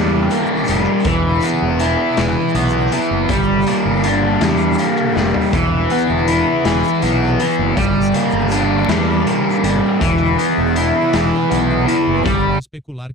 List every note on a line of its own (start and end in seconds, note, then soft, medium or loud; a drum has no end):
0.00 0.27 E2 medium
0.00 0.69 G3 medium
0.00 0.30 A#3 medium
0.00 1.05 D4 medium
0.31 1.06 A#3 medium
0.31 closed hi-hat medium
0.68 0.85 F1 medium
0.68 1.06 G3 medium
0.68 closed hi-hat medium
1.05 1.39 E1 medium
1.05 2.16 E3 medium
1.05 kick loud
1.05 closed hi-hat medium
1.42 2.53 B3 medium
1.42 closed hi-hat medium
1.62 1.95 E1 medium
1.79 3.30 E4 medium
1.79 closed hi-hat medium
2.17 2.34 E1 medium
2.17 2.92 E3 medium
2.17 snare loud
2.17 closed hi-hat medium
2.54 2.88 B1 medium
2.54 3.29 B3 medium
2.54 closed hi-hat medium
2.92 3.30 E3 medium
2.92 closed hi-hat medium
3.11 3.28 F#1 medium
3.29 3.63 G1 medium
3.29 4.41 G3 medium
3.29 kick loud
3.29 closed hi-hat medium
3.67 4.79 A#3 medium
3.67 closed hi-hat medium
3.85 4.36 G1 medium
4.04 5.54 D4 medium
4.04 closed hi-hat medium
4.41 4.75 E2 medium
4.41 5.16 G3 medium
4.41 snare medium
4.41 closed hi-hat medium
4.79 5.54 A#3 medium
4.79 closed hi-hat medium
5.16 5.33 F1 medium
5.16 5.54 G3 medium
5.16 snare medium
5.34 floor tom medium
5.53 5.87 E1 medium
5.53 6.65 E3 medium
5.53 kick medium
5.53 closed hi-hat medium
5.90 7.02 B3 medium
5.90 closed hi-hat soft
6.10 6.43 E1 medium
6.28 7.77 E4 medium
6.28 closed hi-hat medium
6.65 6.82 E1 medium
6.65 7.40 E3 medium
6.65 snare loud
6.65 closed hi-hat medium
7.02 7.36 B1 medium
7.02 7.77 B3 medium
7.02 closed hi-hat medium
7.40 7.77 E3 medium
7.40 closed hi-hat medium
7.59 7.76 F#1 medium
7.77 8.11 G1 medium
7.77 8.88 G3 medium
7.77 kick medium
7.77 closed hi-hat medium
8.14 9.25 A#3 medium
8.14 closed hi-hat medium
8.33 8.84 G1 medium
8.51 10.01 D4 medium
8.51 closed hi-hat medium
8.88 9.22 E2 loud
8.88 9.63 G3 medium
8.88 snare loud
8.88 closed hi-hat medium
9.26 10.01 A#3 medium
9.26 closed hi-hat medium
9.63 9.80 G1 medium
9.63 10.00 G3 medium
9.63 closed hi-hat medium
10.00 10.35 E1 medium
10.00 11.13 E3 medium
10.00 kick loud
10.00 closed hi-hat medium
10.38 11.49 B3 medium
10.38 closed hi-hat medium
10.58 10.91 E1 medium
10.76 12.26 E4 medium
10.76 closed hi-hat medium
11.13 11.30 E1 medium
11.13 11.86 E3 medium
11.13 snare medium
11.13 closed hi-hat medium
11.50 11.85 B1 medium
11.50 12.25 B3 medium
11.50 closed hi-hat medium
11.87 12.24 E3 medium
11.87 closed hi-hat soft
12.07 12.24 F#1 medium
12.25 12.59 G1 medium
12.25 12.60 G3 medium
12.25 kick loud
12.25 closed hi-hat medium